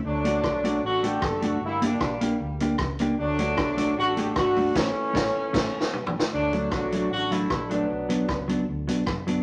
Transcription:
<<
  \new Staff \with { instrumentName = "Clean electric guitar" } { \time 4/4 \key d \major \tempo 4 = 153 r8 <a d' fis'>8 r8 <a d' fis'>8 r8 <a d' fis'>8 r8 <a d' fis'>8 | r8 <bes d' g'>8 r8 <bes d' g'>8 r8 <bes d' g'>8 r8 <bes d' g'>8 | r8 <a d' fis'>8 r8 <a d' fis'>8 r8 <a d' fis'>8 r8 <a d' fis'>8 | <a cis' e'>8 r8 <a cis' e'>8 r8 <a cis' e'>8 r4. |
r8 <fis a d'>8 r8 <fis a d'>8 r8 <fis a d'>8 r8 <fis a d'>8 | r8 <fis b d'>8 r8 <fis b d'>8 r8 <fis b d'>8 r8 <fis b d'>8 | }
  \new Staff \with { instrumentName = "Horn section" } { \time 4/4 \key d \major << { d'2 fis'8 g'8 a'16. g'32 fis'8 | e'8 d'4 r2 r8 | d'2 fis'8 g'8 fis'4 | cis'2. r4 |
d'4 fis'4 fis'8 e'4 d'8~ | d'4. r2 r8 | } \\ { <fis a>2 <a d'>2 | <g bes>8 <g bes>2 r4. | <fis a>2 <a d'>4 <a d'>4 | <e a>2. r4 |
<fis a>4 <a d'>4 <a d'>8 a4 <fis b>8~ | <fis b>4. r2 r8 | } >> }
  \new Staff \with { instrumentName = "Fingered electric bass" } { \clef bass \time 4/4 \key d \major d,4 b,,4 a,,4 fis,,4 | g,,4 bes,,4 d,4 cis,4 | d,4 b,,4 a,,4 gis,,4 | a,,8 r8 a,,8 r8 a,,8 r4. |
d,4 b,,4 a,,4 bes,,4 | b,,4 cis,4 d,8 b,,8 fis,,4 | }
  \new DrumStaff \with { instrumentName = "Drums" } \drummode { \time 4/4 r8 hh8 <bd ss>8 hh8 r8 hh8 <bd ss>8 hh8 | r8 hh8 <bd ss>8 hh8 r8 hh8 <bd ss>8 hh8 | r8 hh8 <bd ss>8 hh8 r8 hh8 <bd ss>8 hho8 | <cymc bd sn>4 <bd sn>4 \tuplet 3/2 { <cymc bd sn>8 r8 sn8 toml8 tomfh8 sn8 } |
r8 hh8 <bd ss>8 hh8 r8 hh8 <bd ss>8 hh8 | r8 hh8 <bd ss>8 hh8 r8 hh8 <bd ss>8 hh8 | }
>>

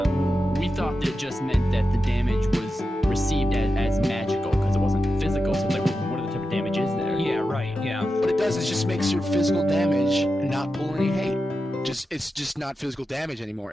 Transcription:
<<
  \new Staff \with { instrumentName = "Steel-string acoustic guitar" } { \time 3/4 \key e \minor \tempo 4 = 121 << { a'2 a'8 <e' fis' a'>8 | a'2 a'8 <e' fis' a'>8 | g'2 g'8 <e' g'>8 | g'2 g'8 <e' g'>8~ |
<e' g'>8 e'4 g'8 e'8 a'8 | r8 c'4 e'4. | r8 d'4 b'8 d'8 c''8 | r8 e'4 g'8 e'8 c''8 | } \\ { fis4. a4. | fis4. a4. | g,4. g4. | g,4. g4. |
e4 g2 | a,4 a4 b,8 a,8 | g,4 g2 | c4 g2 | } >> }
  \new Staff \with { instrumentName = "Upright bass" } { \clef bass \time 3/4 \key e \minor fis,,2 r4 | fis,,2 r4 | g,,2 r4 | g,,2 r4 |
r2. | r2. | r2. | r2. | }
  \new DrumStaff \with { instrumentName = "Drums" } \drummode { \time 3/4 <bd cymr>4 cymr4 <cymr sn>4 | <bd cymr>4 cymr4 <cymr sn>4 | <bd cymr>4 cymr4 <cymr sn>4 | <bd cymr>4 cymr4 \tuplet 3/2 { sn8 sn8 sn8 } |
r4 r4 r4 | r4 r4 r4 | r4 r4 r4 | r4 r4 r4 | }
>>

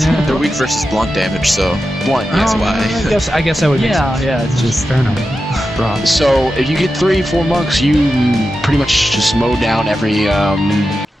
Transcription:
<<
  \new Staff \with { instrumentName = "Lead electric guitar" } { \time 4/4 \key d \major \tempo 4 = 152 << { d'8 r8 e''8 a''8 e''8 e''4 d''8~ | d''8 d''4. r2 | r1 | r4 e''8 a''8 e''8 e''4 d''8~ |
d''8 d''2. r8 | d''8 g''4 bes''8 c'''4 a''4~ | a''4 \tuplet 3/2 { r4 d'''8~ d'''8 c'''8 bes''8 f''8 a''4 } | } \\ { r1 | r1 | r1 | r1 |
r1 | r1 | r2. cis''4 | } >> }
  \new Staff \with { instrumentName = "Overdriven electric guitar" } { \time 4/4 \key d \major <d fis a d'>4. <d fis a d'>2~ <d fis a d'>8 | <g, d g b d'>4. <g, d g b d'>8 <a, e a cis' e'>4. <a, e a cis' e'>8 | <d fis a d'>4. <d fis a d'>2~ <d fis a d'>8 | <g, d g b d'>4. <g, d g b d'>8 <a, e a cis' e'>4. <a, e a cis' e'>8 |
<d fis a d'>4. <d fis a d'>2~ <d fis a d'>8 | <g, d g b d'>4. <g, d g b d'>8 <a, e a cis' e'>4. <a, e a cis' e'>8 | <d a d' fis'>4. <d a d' fis'>2~ <d a d' fis'>8 | }
  \new Staff \with { instrumentName = "Distorted electric guitar" } { \clef bass \time 4/4 \key d \major <d a d'>2.~ <d a d'>8 <d a d'>8 | <g, d g>2 <a, e a>2 | <d a d'>2.~ <d a d'>8 <d a d'>8 | <g, d g>2 <a, e a>2 |
<d a d'>2.~ <d a d'>8 <d a d'>8 | <g, d g>2 <a, e a>2 | <d a d'>2.~ <d a d'>8 <d a d'>8 | }
  \new Staff \with { instrumentName = "Overdriven electric guitar" } { \clef bass \time 4/4 \key d \major <d a d'>1 | <g, d g>2 <a, e a>2 | <d a d'>1 | <g, d g>2 <a, e a>2 |
<d a d'>1 | <g, d g>2 <a, e a>2 | <d a d'>1 | }
  \new Staff \with { instrumentName = "Picked electric bass" } { \clef bass \time 4/4 \key d \major d,4 d,8 d,8 d,8 d,8 d,8 g,8 | g,,4 g,,8 g,8 a,,8 a,,8 a,,8 d,8 | d,4 d,8 d,8 d,8 d,8 d,8 fis,,8 | g,,4 g,,8 g,8 a,,8 a,,8 a,,8 d,8 |
d,4 d,8 d,8 d,8 d,8 d,8 g,8 | g,,4 g,,8 aes,,8 a,,8 a,,8 a,,8 d,8 | d,4 d,8 d,8 d,8 d,8 d,8 g,8 | }
  \new DrumStaff \with { instrumentName = "Drums" } \drummode { \time 4/4 <cymc bd>8 cymc8 <cymc sn>8 cymc8 <cymc bd>8 <cymc bd>8 <cymc sn>8 <cymc bd>8 | <cymc bd>8 cymc8 <cymc sn>8 cymc8 <cymc bd>8 <cymc bd>8 <cymc sn>8 <cymc bd>8 | <cymc bd>8 cymc8 <cymc sn>8 cymc8 <cymc bd>8 <cymc bd>8 sn8 sn8 | <cymc bd>8 cymc8 <cymc sn>8 cymc8 <cymc bd>8 <cymc bd>8 <cymc sn>8 <cymc bd>8 |
<cymc bd>8 cymc8 <cymc sn>8 cymc8 <cymc bd>8 <cymc bd>8 <cymc sn>8 <cymc bd>8 | <cymc bd>8 cymc8 <cymc sn>8 cymc8 <cymc bd>8 <cymc bd>8 <cymc sn>8 <cymc bd>8 | <bd sn>4 sn8 sn8 <bd sn>4 sn8 sn8 | }
>>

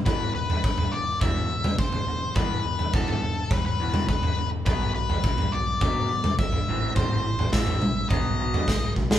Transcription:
<<
  \new Staff \with { instrumentName = "Lead electric guitar" } { \time 4/4 \key b \phrygian \tempo 4 = 104 b'8 b'4 d''8 e''4 c''4 | b'4 a'16 a'8. b'16 b'8. b'8. r16 | b'8 b'4 d''4. e''4 | c''4 e''4 dis''4. r8 | }
  \new Staff \with { instrumentName = "Clean electric guitar" } { \clef bass \time 4/4 \key b \phrygian <e, b, e>8 <e, b,>8 <e, b,>8 <e, b,>8 <e, b, e>8 <e, b,>8 <e, b,>8 <e, b,>8 | <e, b, e>8 <e, b,>8 <e, b, e>8 <e, b,>8 <e, b,>8 <e, b, e>8 <e, b,>8 <e, b,>8 | <b, fis b>8 <b, fis>8 <b, fis>8 <b, fis>8 <b, fis b>8 <b, fis>8 <b, fis>8 <a, e c'>8 | <a, e c'>8 <a, e>8 <a, e c'>8 <a, e>8 <b, fis b>8 <b, fis b>8 <b, fis>8 <b, fis>8 | }
  \new Staff \with { instrumentName = "Picked electric bass" } { \clef bass \time 4/4 \key b \phrygian e,,8 e,,8 e,,8 e,,8 e,4 e,,8 e,,8 | e,,8 e,,8 e,,8 e,,8 e,4 e,,8 e,,8 | b,,8 b,,8 b,,8 b,,8 b,4 b,,8 a,,8 | a,,8 a,,8 a,,8 ais,,8 b,,4 b,,8 b,,8 | }
  \new DrumStaff \with { instrumentName = "Drums" } \drummode { \time 4/4 <bd tomfh>8. tomfh16 bd16 tomfh8. <bd tomfh>8. <tomfh toml>16 bd16 tomfh8. | <bd tomfh>8. tomfh16 bd16 tomfh8. <bd tomfh>8. <tomfh toml>16 bd16 tomfh8. | <bd tomfh>8. tomfh16 bd16 tomfh8. <bd tomfh>8. <tomfh toml>16 bd16 tomfh8. | <bd tomfh>8. tomfh16 <bd sn>16 tomfh16 toml8 <bd tomfh>8. tomfh16 <bd sn>8 bd16 sn16 | }
>>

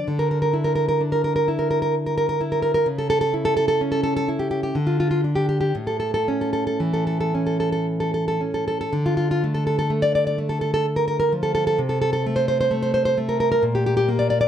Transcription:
\new Staff \with { instrumentName = "Nylon-string guitar" } { \time 3/4 \key d \minor \tempo 4 = 63 << { r32 bes'32 bes'32 bes'32 r32 bes'32 bes'32 bes'32 r32 bes'32 bes'32 bes'32 r32 bes'32 bes'32 bes'32 r32 bes'32 bes'32 bes'32 r32 bes'32 bes'32 bes'32 | r32 a'32 a'32 a'32 r32 a'32 a'32 a'32 r32 a'32 a'32 a'32 r32 g'32 g'32 g'32 r32 f'32 f'32 f'32 r32 g'32 g'32 g'32 | r32 a'32 a'32 a'32 r32 a'32 a'32 a'32 r32 a'32 a'32 a'32 r32 a'32 a'32 a'32 r32 a'32 a'32 a'32 r32 a'32 a'32 a'32 | r32 f'32 f'32 f'32 r32 a'32 a'32 a'32 r32 d''32 d''32 d''32 r32 a'32 a'32 a'32 r32 bes'32 bes'32 bes'32 r32 a'32 a'32 a'32 |
r32 a'32 a'32 a'32 r32 c''32 c''32 c''32 r32 c''32 c''32 c''32 r32 bes'32 bes'32 bes'32 r32 g'32 g'32 g'32 r32 d''32 d''32 d''32 | } \\ { d8 e'8 d'8 e'4 e'8 | cis8 e'8 cis'8 e'8 d8 d'8 | a,8 cis'8 e8 cis'4 cis'8 | d8 a8 a8 a4 f8 |
c8 a8 a8 a8 bes,8 bes8 | } >> }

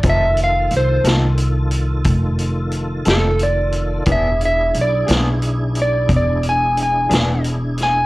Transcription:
<<
  \new Staff \with { instrumentName = "Electric slide guitar" } { \time 12/8 \key f \lydian \tempo 4. = 59 e''8 f''8 c''8 r2. a'8 d''4 | e''8 e''8 d''8 r4 d''8 d''8 gis''8 gis''4 r8 gis''8 | }
  \new Staff \with { instrumentName = "Tonewheel organ" } { \time 12/8 \key f \lydian <ees f' a'>1. | <d' e' gis'>1. | }
  \new Staff \with { instrumentName = "Clean electric guitar" } { \time 12/8 \key f \lydian <f c' ees' a'>8 r4 <f c' ees' a'>8 r2 r8 <f c' ees' a'>8 r4 | <e b d' gis'>8 r4 <e b d' gis'>8 r2 r8 <e b d' gis'>8 r4 | }
  \new Staff \with { instrumentName = "Upright bass" } { \clef bass \time 12/8 \key f \lydian f,,4 c,8 c,4. f,,4. f,,4. | e,,4 b,,8 b,,4. e,,4. e,,4. | }
  \new DrumStaff \with { instrumentName = "Drums" } \drummode { \time 12/8 <hh bd>8 hh8 hh8 <hh sn>8 hh8 hh8 <hh bd>8 hh8 hh8 <hh sn>8 hh8 hh8 | <hh bd>8 hh8 hh8 <hh sn>8 hh8 hh8 <hh bd>8 hh8 hh8 <hh sn>8 hh8 <hh sn>8 | }
>>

